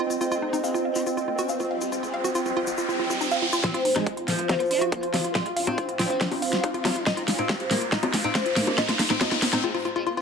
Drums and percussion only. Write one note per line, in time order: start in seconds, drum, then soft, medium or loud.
0.10 shaker medium
0.21 shaker medium
0.32 shaker soft
0.54 shaker medium
0.64 shaker medium
0.75 shaker soft
0.95 shaker medium
1.06 shaker medium
1.17 shaker soft
1.38 shaker medium
1.49 shaker medium
1.60 shaker soft
1.81 shaker medium
1.92 shaker medium
2.03 shaker soft
2.25 shaker medium
2.35 shaker medium
2.46 shaker soft
2.67 shaker medium
2.77 shaker medium
2.89 shaker soft
3.10 shaker medium
3.21 shaker medium
3.31 shaker soft
3.52 shaker medium
3.64 kick loud
3.64 snare soft
3.64 closed hi-hat medium
3.74 closed hi-hat medium
3.85 open hi-hat loud
3.96 snare soft
3.96 closed hi-hat medium
3.96 high bongo soft
4.07 kick loud
4.07 closed hi-hat medium
4.17 closed hi-hat medium
4.28 snare medium
4.28 open hi-hat loud
4.39 closed hi-hat medium
4.49 kick loud
4.49 snare medium
4.49 closed hi-hat medium
4.49 high bongo medium
4.60 closed hi-hat medium
4.71 open hi-hat loud
4.82 closed hi-hat medium
4.92 kick loud
4.92 closed hi-hat medium
5.03 closed hi-hat medium
5.14 snare medium
5.14 open hi-hat loud
5.14 high bongo soft
5.24 closed hi-hat medium
5.35 kick loud
5.35 snare medium
5.35 closed hi-hat medium
5.46 closed hi-hat medium
5.57 open hi-hat loud
5.67 closed hi-hat medium
5.67 high bongo medium
5.78 kick loud
5.78 closed hi-hat medium
5.89 closed hi-hat medium
5.99 snare medium
5.99 open hi-hat loud
6.10 closed hi-hat medium
6.21 kick loud
6.21 snare medium
6.21 closed hi-hat medium
6.32 open hi-hat medium
6.32 high bongo soft
6.42 open hi-hat loud
6.53 snare medium
6.53 closed hi-hat medium
6.64 kick loud
6.64 closed hi-hat medium
6.74 closed hi-hat medium
6.85 snare medium
6.85 open hi-hat loud
6.85 high bongo medium
6.96 closed hi-hat medium
7.07 kick loud
7.07 snare medium
7.07 closed hi-hat medium
7.17 closed hi-hat medium
7.28 snare medium
7.28 open hi-hat loud
7.39 closed hi-hat medium
7.49 kick loud
7.49 snare medium
7.49 closed hi-hat medium
7.49 high bongo soft
7.60 closed hi-hat medium
7.71 snare medium
7.71 open hi-hat loud
7.81 closed hi-hat medium
7.92 kick loud
7.92 snare medium
7.92 closed hi-hat medium
8.03 closed hi-hat medium
8.03 high bongo medium
8.14 snare medium
8.14 open hi-hat loud
8.24 closed hi-hat medium
8.35 kick loud
8.35 snare medium
8.35 closed hi-hat medium
8.46 closed hi-hat medium
8.56 snare medium
8.56 open hi-hat loud
8.67 closed hi-hat medium
8.67 high bongo soft
8.78 kick loud
8.78 snare medium
8.78 closed hi-hat medium
8.89 snare medium
8.89 closed hi-hat medium
8.99 snare medium
8.99 open hi-hat loud
9.10 snare medium
9.10 closed hi-hat soft
9.21 kick loud
9.21 snare loud
9.21 closed hi-hat medium
9.21 high bongo medium
9.32 snare medium
9.32 closed hi-hat medium
9.42 snare loud
9.42 open hi-hat loud
9.53 snare medium
9.53 closed hi-hat medium